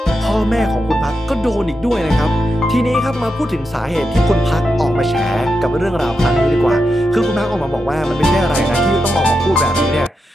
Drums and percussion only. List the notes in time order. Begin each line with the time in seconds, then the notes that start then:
8.24 shaker
8.55 shaker
8.65 shaker
8.74 shaker
9.06 shaker
9.16 shaker
9.25 shaker
9.57 shaker
9.66 shaker
9.76 shaker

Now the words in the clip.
พ่อแม่ของคุณพักก็โดนอีกด้วยนะครับทีนี้ครับมาพูดถึงสาเหตุที่คุณพักออกมาแฉกับเรื่องราวครั้งนี้ดีกว่าคือคุณพักออกมาบอกว่ามันไม่ใช่อะไรนะที่ต้องออกมาพูดแบบนี้เนี่ย